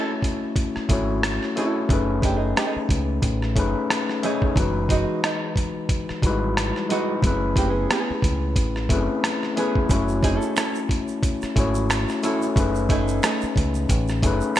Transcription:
Already playing: tine electric piano A3 C#4 E4 F#4 C#5, nylon-string guitar C#4 E4 A4
0.22 kick, closed hi-hat
0.56 kick, closed hi-hat
0.76 muted fingered electric bass stroke, cross-stick
0.89 fingered electric bass G#1, tine electric piano A3 C#4 E4 F#4, kick, closed hi-hat
0.93 tine electric piano C#5
1.23 muted nylon-string guitar stroke, cross-stick, closed hi-hat
1.43 cross-stick
1.56 tine electric piano A3 C#4 E4 F#4, nylon-string guitar C#4 E4 A4, closed hi-hat
1.60 tine electric piano C#5
1.89 fingered electric bass F#1, tine electric piano A3 C#4 D#4 G#4, kick, closed hi-hat
1.93 tine electric piano B4
2.22 nylon-string guitar G#3 D4 G4, kick, closed hi-hat
2.36 nylon-string guitar A3 D#4 G#4
2.56 nylon-string guitar A3 D#4 G#4, cross-stick, closed hi-hat
2.76 muted fingered electric bass stroke
2.89 fingered electric bass C#2, kick, closed hi-hat
3.22 fingered electric bass A1, kick, closed hi-hat
3.42 cross-stick
3.55 fingered electric bass F#1, tine electric piano A3 C#4 D#4 G#4, kick, closed hi-hat
3.60 tine electric piano B4
3.90 muted nylon-string guitar stroke, cross-stick, closed hi-hat
4.09 cross-stick
4.22 tine electric piano A3 C#4 D#4 G#4, nylon-string guitar A3 D#4 G#4, closed hi-hat
4.27 tine electric piano C#5
4.42 kick
4.55 fingered electric bass F#1, tine electric piano E3 G#3 D#4 F#4, kick, closed hi-hat
4.60 tine electric piano B4
4.89 nylon-string guitar G#3 D#4 F#4, kick, closed hi-hat
5.23 nylon-string guitar G#3 D#4 F#4, cross-stick, closed hi-hat
5.56 kick, closed hi-hat
5.89 kick, closed hi-hat
6.09 muted fingered electric bass stroke, cross-stick
6.22 fingered electric bass G#1, tine electric piano G3 D#4 E4 F#4, kick, closed hi-hat
6.27 tine electric piano G#3 B4
6.57 muted nylon-string guitar stroke, cross-stick, closed hi-hat
6.76 cross-stick
6.89 tine electric piano G#3 D#4 E4 F#4, nylon-string guitar G#3 D#4 F#4, closed hi-hat
6.93 tine electric piano B4
7.23 fingered electric bass F#1, tine electric piano A3 C4 E4 G#4, kick, closed hi-hat
7.27 tine electric piano C#4 B4
7.56 nylon-string guitar A#3 C4 G4, kick, closed hi-hat
7.69 nylon-string guitar B3 C#4 G#4
7.90 nylon-string guitar B3 C#4 G#4, cross-stick, closed hi-hat
8.10 muted fingered electric bass stroke
8.22 fingered electric bass C#2, kick, closed hi-hat
8.56 fingered electric bass A1, kick, closed hi-hat
8.76 cross-stick
8.89 fingered electric bass F#1, tine electric piano A3 C4 E4 G#4, kick, closed hi-hat
8.93 tine electric piano C#4 B4
9.24 muted nylon-string guitar stroke, cross-stick, closed hi-hat
9.43 cross-stick
9.56 tine electric piano A3 C#4 E4 G#4, nylon-string guitar B3 C#4 G#4, closed hi-hat
9.60 tine electric piano B4
9.75 kick
9.89 fingered electric bass F#1, tine electric piano G#3 C#4 E4 F#4, kick, closed hi-hat, shaker
9.93 tine electric piano A3 C#5
10.08 shaker
10.22 nylon-string guitar C4 D#4 G#4, kick, closed hi-hat
10.35 nylon-string guitar C#4 E4 A4
10.42 shaker
10.56 nylon-string guitar C#4 E4 A4, finger snap, cross-stick, closed hi-hat, shaker
10.75 shaker
10.89 kick, closed hi-hat
11.08 shaker
11.23 kick, closed hi-hat, shaker
11.42 muted fingered electric bass stroke, cross-stick, shaker
11.56 fingered electric bass G#1, tine electric piano A3 C#4 E4 F#4, kick, closed hi-hat, shaker
11.60 tine electric piano C#5
11.75 shaker
11.90 finger snap, muted nylon-string guitar stroke, cross-stick, closed hi-hat, shaker
12.09 cross-stick, shaker
12.23 tine electric piano A3 C#4 E4 F#4, nylon-string guitar C#4 E4 A4, closed hi-hat, shaker
12.27 tine electric piano A4
12.42 shaker
12.56 fingered electric bass F#1, tine electric piano A3 C#4 D#4 G#4, kick, closed hi-hat, shaker
12.60 tine electric piano B4
12.75 shaker
12.89 nylon-string guitar A3 D#4 G#4, kick, closed hi-hat
13.08 shaker
13.23 nylon-string guitar A3 D#4 G#4, finger snap, cross-stick, closed hi-hat, shaker
13.41 muted fingered electric bass stroke, shaker
13.56 fingered electric bass C#2, kick, closed hi-hat
13.74 shaker
13.89 fingered electric bass A1, kick, closed hi-hat, shaker
14.08 cross-stick, shaker
14.23 fingered electric bass F#1, tine electric piano A3 C#4 D#4 G#4, kick, closed hi-hat, shaker
14.27 tine electric piano B4
14.41 shaker
14.56 finger snap, shaker

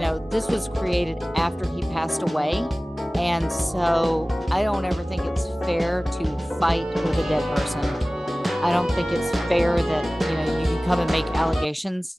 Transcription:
Already playing: tonewheel organ B3
0.04 analog synth bass F#1, tonewheel organ C#3 A3 G#4, kick, closed hi-hat
0.31 grand piano E4 G#4 A4 B4, closed hi-hat
0.41 grand piano E4 G#4 A4 C#5
0.49 analog synth bass G#1, snare, closed hi-hat
0.75 grand piano E4 G#4 A4 C#5, kick, closed hi-hat
0.85 snare
0.93 analog synth bass A1, kick, closed hi-hat
1.20 grand piano E4 G#4 A4 B4, closed hi-hat
1.37 analog synth bass F2, grand piano F#4 B4, kick, snare, closed hi-hat
1.63 analog synth bass E2, grand piano G#4 C#5, kick, closed hi-hat
1.82 analog synth bass D#2, grand piano D#3, tonewheel organ C#4 D#4 G4, kick, closed hi-hat
2.08 grand piano D#4 E4 G4 C#5, closed hi-hat
2.17 grand piano D#4 E4 G4 A4
2.26 analog synth bass E2, snare, closed hi-hat
2.51 grand piano D#4 E4 G4 C#5, kick, closed hi-hat
2.71 analog synth bass C#2, kick, closed hi-hat
2.97 grand piano D#4 E4 G4 A4, closed hi-hat
3.14 analog synth bass D#2, kick, snare, closed hi-hat
3.40 analog synth bass C#2, grand piano D#4 E4 G4 A#4, kick, closed hi-hat
3.50 grand piano D#4 E4 G4 C#5
3.59 analog synth bass G#1, grand piano G#2, tonewheel organ A#3 C4 F4 F#4, kick, closed hi-hat
3.85 grand piano C4 F4 F#4 A#4, closed hi-hat
3.94 grand piano C4 F4 F#4 A#4
4.03 analog synth bass A#1, snare, closed hi-hat
4.29 grand piano C4 F4 F#4 A#4, kick, closed hi-hat
4.40 snare
4.47 analog synth bass C#2, grand piano C#3, tonewheel organ F3 B3 C#4 G#4, kick, closed hi-hat
4.72 grand piano C#4 F4 G#4 B4, closed hi-hat
4.91 analog synth bass D#2, kick, snare, closed hi-hat
5.17 analog synth bass D2, grand piano C#4 F4 G#4 C#5, kick, closed hi-hat
5.26 grand piano C#4 F4 G#4 C#5
5.35 analog synth bass C#2, grand piano C#3, tonewheel organ F#3 A3 A4, kick, closed hi-hat
5.61 grand piano C#4 F#4 A4 C#5, snare, closed hi-hat
5.70 grand piano C#4 F#4 A4 E5
5.80 analog synth bass B1, snare, closed hi-hat
6.05 grand piano C#4 F#4 A4 C#5, kick, closed hi-hat
6.23 analog synth bass C#2, grand piano C#3, tonewheel organ F3 B3 D4 A4, kick, snare
6.37 snare
6.50 analog synth bass D2, grand piano D4 F4 A4 B4
6.60 snare
6.68 analog synth bass A#1, saxophone section D4 F4 A4, kick, snare
6.95 analog synth bass A1, grand piano D4 F4 A4 C#5, snare
7.03 grand piano D4 F4 A4 B4, snare
7.12 analog synth bass G#1, grand piano G#2, tonewheel organ F#3 B3 D4 G#4, saxophone section B3 D4 G#4, kick, crash, tambourine
7.37 grand piano B3 D4 F#4 G#4 B4, saxophone section D4 F#4 B4, closed hi-hat, tambourine
7.57 analog synth bass A1, kick, snare, clap, closed hi-hat, tambourine
7.82 analog synth bass B1, grand piano B3 D4 F#4 G#4 B4, kick, clap, closed hi-hat, tambourine
7.94 snare
8.01 analog synth bass D2, saxophone section F#4 C#5, kick, closed hi-hat, tambourine
8.27 analog synth bass C#2, grand piano B3 D4 F#4 G#4 C#5, closed hi-hat, tambourine
8.45 analog synth bass G1, saxophone section D4 F#4 B4, snare, clap, closed hi-hat, tambourine
8.71 grand piano B3 D4 F#4 G#4 B4, closed hi-hat, tambourine
8.89 analog synth bass F#1, tonewheel organ E3 A#3 C#4 F#4, saxophone section C#4 E4 A#4, kick, closed hi-hat, tambourine
9.15 grand piano A#3 C#4 E4 F#4 A#4, closed hi-hat, tambourine
9.33 analog synth bass A#1, saxophone section C#4 E4 A#4, kick, snare, clap, closed hi-hat, tambourine
9.59 analog synth bass C#2, grand piano A#3 C#4 E4 F#4 A#4, kick, closed hi-hat, tambourine
9.77 analog synth bass B1, saxophone section C#4 E4 G#4, kick, closed hi-hat, tambourine
10.03 analog synth bass A#1, grand piano A#3 C#4 E4 F#4 A#4, saxophone section F#4, closed hi-hat, tambourine
10.20 analog synth bass C#2, saxophone section C#4 E4 A#4, snare, clap, closed hi-hat, tambourine
10.46 analog synth bass A#1, grand piano A#3 C#4 E4 F#4 A#4, closed hi-hat, tambourine
10.64 analog synth bass B1, grand piano B2, tonewheel organ D#3 A3 B3, saxophone section D#4 F#4 A4, kick, closed hi-hat, tambourine
10.90 grand piano A3 B3 D#4 F#4 A4, saxophone section F#4 A4 C#5, snare, closed hi-hat, tambourine
11.09 analog synth bass A1, kick, snare, clap, closed hi-hat, tambourine
11.34 analog synth bass B1, grand piano A3 B3 D#4 F#4 A4, kick, clap, closed hi-hat, tambourine
11.45 snare
11.53 analog synth bass D#2, saxophone section F#4 A4 D#5, kick, closed hi-hat, tambourine

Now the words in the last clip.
know this was created after he passed away and so i don't ever think it's fair to fight with a dead person I don't think it's fair that, you know, you can come and make allegations